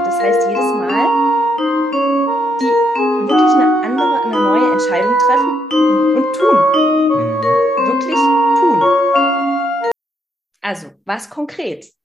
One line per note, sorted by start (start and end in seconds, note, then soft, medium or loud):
0.00 0.62 F4 medium
0.20 0.38 A#4 soft
0.55 0.73 C4 soft
0.55 0.91 G#4 soft
0.89 1.26 C#4 soft
0.94 1.56 A#4 medium
1.58 1.77 D#4 soft
1.58 1.91 C5 medium
1.93 2.29 C#4 medium
1.93 2.25 C#5 medium
2.28 2.60 A#4 medium
2.61 2.79 A#4 soft
2.61 2.98 A#4 medium
2.95 3.14 C4 medium
2.95 3.33 G#4 medium
3.30 3.66 D#4 medium
3.30 4.02 F#4 medium
3.98 4.17 F4 soft
3.98 4.31 A#4 medium
4.33 4.70 D#4 soft
4.33 5.40 B4 medium
5.03 5.21 B4 soft
5.35 5.55 C#4 soft
5.35 5.51 A#4 medium
5.71 6.07 D#4 medium
5.71 6.43 C5 medium
6.40 6.58 F4 soft
6.40 6.76 C#5 medium
6.74 7.11 D#4 medium
6.74 7.07 D#5 medium
7.10 7.42 C#5 medium
7.43 7.61 A#4 soft
7.43 7.79 C#5 medium
7.78 7.96 C4 soft
7.78 8.14 C5 medium
8.12 8.49 C#4 medium
8.12 8.84 A#4 medium
8.81 8.99 F4 soft
8.81 9.17 C#5 medium
9.14 9.52 C#4 medium
9.14 9.86 F5 medium
9.83 9.92 A#4 medium